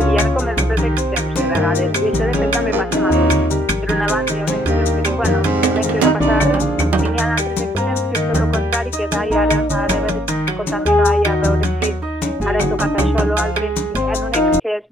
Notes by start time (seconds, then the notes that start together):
Already playing: D3 F4
0.00 C#2 C#3 C#4 C#5, maracas
0.18 high conga, low conga, high timbale, claves, maracas
0.39 F3 F4 G#4, high conga, maracas
0.57 C2, high conga, high timbale, low timbale, claves, maracas
0.77 D#3 D#4 G4, high conga, high timbale, maracas
0.97 C3 C4 C5, high conga, high timbale, maracas
1.16 D#3 D#4 G4, high conga, high timbale, claves, maracas
1.36 G2 C3 C4 C5, high conga, maracas
1.55 G2 D#3 A#3 D#4 G4, high conga, high timbale, maracas
1.75 high conga, maracas
1.94 D#2 C3 G3 C4 C5, high conga, high timbale, claves, maracas
2.13 A#1 D#3 D#4 G4, high conga, maracas
2.33 F2 C#3 G#3 C#4 C#5, high conga, high timbale, maracas
2.52 F2 A#3, high conga, high timbale, claves, maracas
2.72 G2 F3 A#3 F4 G#4, high conga
2.91 C3 F3 D#4 F4 G#4, high conga, high timbale, maracas
3.10 D#2 A#2 A#3 C#5, high conga, maracas
3.30 high conga, low conga, high timbale, claves, maracas
3.50 G3 G4 A#4, high conga, low conga, maracas
3.69 G#1, high conga, high timbale, claves, maracas
3.89 D#3 D#4 G4, high conga, high timbale, maracas
4.08 C3 C4 C5, high conga, high timbale, maracas
4.27 D#3 D#4 G4, high conga, high timbale, claves, maracas
4.46 G#2 C3 C4 C5, high conga, maracas
4.65 D#2 G2 D#3 A#3 D#4 G4, high conga, high timbale, maracas
4.86 high conga, maracas
5.04 D#2 C3 G3 C4 C5, high conga, high timbale, claves, maracas
5.24 F2 G2 D#3 A#3 D#4 G4, high conga, low timbale, maracas
5.44 G#2 C3 C4 C5, high conga, high timbale, maracas
5.63 high conga, high timbale, claves, maracas
5.76 high timbale
5.83 D#3 D#4 F4, high conga, maracas
5.89 high timbale
6.02 C3 D#3 D#4 F4, high conga, high timbale, maracas
6.20 A#1 C3 D3 D4 D#4 D5, high conga, maracas
6.40 A#2 D4, high conga, low conga, low timbale, claves, maracas
6.54 low timbale
6.60 F3 F4 G#4, high conga, low conga, maracas
6.78 D#2, high conga, low timbale, claves, maracas
6.93 low timbale
6.98 G3 G4 A#4, high conga, maracas
7.05 low timbale
7.18 D#3 D#4 D#5, high conga, high timbale, maracas
7.37 G3 G4 G5, high conga, high timbale, claves, maracas
7.57 G3, high conga, maracas
7.75 G2 A#3 C4 A#4 A#5, high conga, high timbale, maracas
7.95 high conga, maracas
8.15 D#3 A#3 D#4 D#5, high conga, high timbale, claves, maracas
8.34 D#2, high conga, low timbale, maracas
8.53 G3 G4 G5, high conga, high timbale, maracas
8.73 high conga, high timbale, claves, maracas
8.92 D#4 D#5 D#6, high conga, maracas
9.12 A#3, high conga, high timbale, maracas
9.30 A#1 A#3 D#4 A#4 A#5, high conga, maracas
9.50 high conga, low conga, high timbale, claves, maracas
9.70 C#4 D#4 D#5 D#6, high conga, low conga, maracas
9.88 G#1 A#3 A#4 A#5, high conga, high timbale, low timbale, claves, maracas
10.09 high conga, high timbale, maracas
10.28 D#3 D#4 D#5, high conga, high timbale, maracas
10.47 F#3 F#4 F#5, high conga, high timbale, claves
10.67 D#4, high conga, maracas
10.85 D#2 G#3 G#4 G#5, high conga, high timbale, maracas
11.05 high conga, maracas
11.25 D#3 D#4 F#4 D#5, high conga, high timbale, claves
11.43 D#2, high conga, maracas
11.63 F#3 F#4 F#5, high conga, high timbale, maracas
11.82 high conga, high timbale, claves, maracas
12.02 D#4 D#5 D#6, high conga
12.22 C#4, high conga, maracas
12.40 G#1 G#3 F#4 G#4 G#5, high conga, maracas
12.60 high conga, low conga, low timbale, claves, maracas
12.79 D4 D#4 D#5 D#6, high conga, low conga, low timbale, maracas
12.98 C#2 G#3 G#4 G#5, high conga, low timbale, claves, maracas
13.18 high conga, low timbale, maracas
13.37 F3 F4 F5, high conga, high timbale, maracas
13.56 G#3 G#4 G#5, high conga, high timbale, claves
13.76 high conga, maracas
13.95 G#1 C4 C5 C6, high conga, high timbale, maracas
14.15 high conga, maracas
14.34 F3 D#4 F4 F5, high conga, high timbale, claves, maracas
14.53 F1, high conga, maracas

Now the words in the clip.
hi ha com els dos extrems de vegades, i això de fet també passa amb adults. Per una banda hi ha un extrem que diu, bueno, menjo i no passarà res, i n'hi ha altres extrems que és tot el contrari, que és, ai, ara, ara a veure si em contamino, ai, a veure si ara he tocat això o l'altre, en un excés